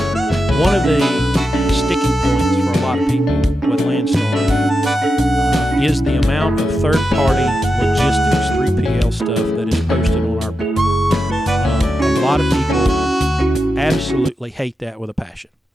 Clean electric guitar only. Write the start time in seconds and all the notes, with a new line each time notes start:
Already playing: F#2 E3 A3 C#4
0.14 muted clean electric guitar stroke
0.30 muted clean electric guitar stroke
0.49 E3 A3 C#4
0.64 B2 F#3 A3 D4
0.84 muted clean electric guitar stroke
0.99 B2 F#3 A3 D4
1.53 B2 F#3 A3 D4
1.69 B2 F#3 A3 D4
2.04 muted clean electric guitar stroke
2.23 muted clean electric guitar stroke
2.39 muted clean electric guitar stroke
2.73 B2 F#3 A3 D4
2.93 muted clean electric guitar stroke
3.09 muted clean electric guitar stroke
3.27 F#3 A3 D4
3.63 muted clean electric guitar stroke
3.78 B2 F#3 A3 D4
3.98 muted clean electric guitar stroke
4.33 B2 F#3 A3 D4
4.48 B2 F#3 A3 D4
4.68 muted clean electric guitar stroke
4.83 muted clean electric guitar stroke
5.02 muted clean electric guitar stroke
5.18 muted clean electric guitar stroke
5.52 B2 F#3 A3 D4
5.72 muted clean electric guitar stroke
5.88 muted clean electric guitar stroke
6.06 F#3 A3 D4
6.22 F#2 E3 A3 C#4
6.42 muted clean electric guitar stroke
6.57 F#2 E3 A3 C#4
6.77 muted clean electric guitar stroke
7.12 F#2 E3 A3 C#4
7.27 F#2 E3 A3 C#4
7.47 muted clean electric guitar stroke
7.62 muted clean electric guitar stroke
7.81 muted clean electric guitar stroke
7.97 muted clean electric guitar stroke
8.31 F#2 E3 A3 C#4
8.52 muted clean electric guitar stroke
8.67 muted clean electric guitar stroke
8.86 E3 A3 C#4
9.21 muted clean electric guitar stroke
9.36 F#2 E3 A3 C#4
9.56 muted clean electric guitar stroke
9.90 F#2 E3 A3 C#4
10.05 F#2 E3 A3 C#4
10.26 muted clean electric guitar stroke
10.41 muted clean electric guitar stroke
10.61 muted clean electric guitar stroke
10.76 muted clean electric guitar stroke
11.11 F#2 E3 A3 C#4
11.30 muted clean electric guitar stroke
11.46 muted clean electric guitar stroke
11.65 E3 A3 C#4
11.81 D3 F#3 A3 C#4
12.01 muted clean electric guitar stroke
12.15 D3 F#3 A3 C#4
12.35 muted clean electric guitar stroke
12.70 D3 F#3 A3 C#4
12.85 D3 F#3 A3 C#4
13.05 muted clean electric guitar stroke
13.21 muted clean electric guitar stroke
13.40 muted clean electric guitar stroke
13.55 muted clean electric guitar stroke
13.89 D3 F#3 A3 C#4
14.10 muted clean electric guitar stroke
14.25 muted clean electric guitar stroke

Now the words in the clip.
one of the sticking points for a lot of people with Landstar uh, is the amount of third party logistics, 3PL stuff that is posted on our board. Um, a lot of people absolutely hate that with a passion.